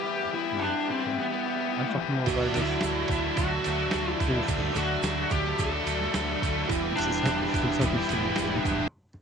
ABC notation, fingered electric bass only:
X:1
M:4/4
L:1/8
Q:1/4=108
K:Em
V:1 name="Fingered electric bass" clef=bass
z8 | D,, D,, D,, D,, D,, D,, D,, D,, | D,, D,, D,, D,, D,, D,, D,, D,, | E,,, E,,, E,,, E,,, E,,, E,,, E,,, E,,, |]